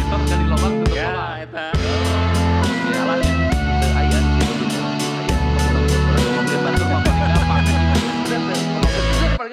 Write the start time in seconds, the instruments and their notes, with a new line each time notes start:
Already playing: fingered electric bass D2, clean electric guitar D3, distorted electric guitar F3 A3
0.00 distorted electric guitar D4, analog synth lead A4
0.27 distorted electric guitar F3 A3, closed hi-hat
0.56 distorted electric guitar F3 A3, clean electric guitar F4, closed hi-hat
0.86 kick, crash
1.72 fingered electric bass F2, clean electric guitar F3, distorted electric guitar A3, analog synth lead A4, kick, crash
1.77 distorted electric guitar C4 F4
2.04 distorted electric guitar C4 F4, closed hi-hat
2.33 clean electric guitar F3, distorted electric guitar A3 C4 F4, closed hi-hat
2.62 distorted electric guitar A3 C4 F4, analog synth lead B4, snare, closed hi-hat
2.67 clean electric guitar F3
2.92 distorted electric guitar A3 C4 F4, analog synth lead C5, closed hi-hat
3.21 fingered electric bass E2, clean electric guitar C4 F4, analog synth lead E5, closed hi-hat
3.25 clean electric guitar A3
3.50 fingered electric bass D2, clean electric guitar D3, distorted electric guitar A3 D4 F#4, analog synth lead F#5, kick, closed hi-hat
3.82 distorted electric guitar D4 F#4, closed hi-hat
4.11 clean electric guitar D3, distorted electric guitar A3 D4 F#4, closed hi-hat
4.40 clean electric guitar D3, distorted electric guitar A3 D4 F#4, snare, closed hi-hat
4.69 distorted electric guitar A3 D4 F#4, closed hi-hat
4.99 clean electric guitar A3 D4 F#4, closed hi-hat
5.28 fingered electric bass D2, clean electric guitar D3, distorted electric guitar F#3 B3 D4 F#4, analog synth lead A4, kick, closed hi-hat
5.59 distorted electric guitar B3 D4 F#4, closed hi-hat
5.88 clean electric guitar D3, distorted electric guitar F#3 B3 D4 F#4, closed hi-hat
6.17 distorted electric guitar F#3 B3 D4 F#4, analog synth lead B4, snare, closed hi-hat
6.21 clean electric guitar D3
6.47 distorted electric guitar F#3 B3 D4 F#4, closed hi-hat
6.73 fingered electric bass F#2, clean electric guitar F#4, analog synth lead F#5, closed hi-hat
6.79 clean electric guitar F#3 B3
7.04 fingered electric bass E2, distorted electric guitar E3 B3 E4 G#4, clean electric guitar G#3, analog synth lead G#5, kick, closed hi-hat
7.35 distorted electric guitar B3 E4 G#4, kick, closed hi-hat
7.65 distorted electric guitar E3 B3 E4 G#4, clean electric guitar G#3, closed hi-hat
7.93 clean electric guitar G#3 E4, distorted electric guitar G#4, snare, closed hi-hat
7.97 distorted electric guitar E3 B3 E4
8.25 distorted electric guitar E3 B3 E4 G#4, closed hi-hat
8.53 clean electric guitar G#3 B3 E4, closed hi-hat
8.81 fingered electric bass A1, clean electric guitar A2 A3 C#4 E4, distorted electric guitar E3, analog synth lead C#5, kick, crash
9.10 distorted electric guitar A3, clean electric guitar C#4 E4, closed hi-hat